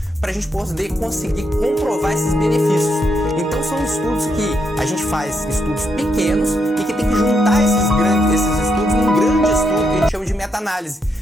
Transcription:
0.11 D#3 D#6
0.53 D#4
0.72 G#4
0.90 F#3
1.24 A#5
2.07 D#3
2.46 A#4
3.24 A#4
4.41 D#5
4.80 G#3
5.36 B4
6.21 F#5
7.13 D#6
7.90 C#6
9.08 B5
9.43 D#3 G#3 D#4 D#5 G#6
10.02 E5

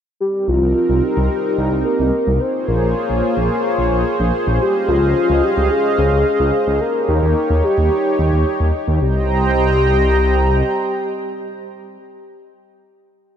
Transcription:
0.20 C4 D#4 G4 A#4
0.48 C2 F4
0.62 C2
0.89 C2
1.03 G4
1.17 C2
1.58 C2
1.72 C2
1.85 A#4
1.99 C2
2.27 C2
2.40 A#3 F4 G#4 C5 C#5
2.68 A#1 A#4
2.82 A#1
3.10 A#1
3.37 A#1
3.78 A#1
3.92 A#1
4.20 A#1
4.47 A#1
4.61 C#4 G4 D#5 F5
4.88 C#2 F4
5.02 C#2
5.30 C#2
5.43 G4
5.57 C#2
5.71 G#4
5.98 C#2
6.12 C#2
6.40 C#2
6.67 C#2
6.81 D#4 G4 A#4 C#5
7.09 D#2
7.22 D#2
7.50 D#2
7.64 G4
7.78 D#2
8.19 D#2
8.33 D#2
8.60 D#2
8.88 D#2
9.01 C2 C4 G4 C5 D#5 G5 A#5

